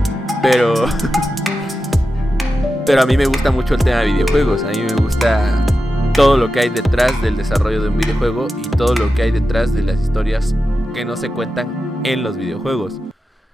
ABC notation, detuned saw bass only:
X:1
M:4/4
L:1/8
Q:"Swing 16ths" 1/4=128
K:Dm
V:1 name="Detuned saw bass" clef=bass
z8 | D,,,3 z2 D,,,3 | D,,,3 z2 C,,2 A,,, | D,,,3 z2 D,,,3 |
D,,,3 z2 C,,2 A,,, | D,,,6 z2 | z8 |]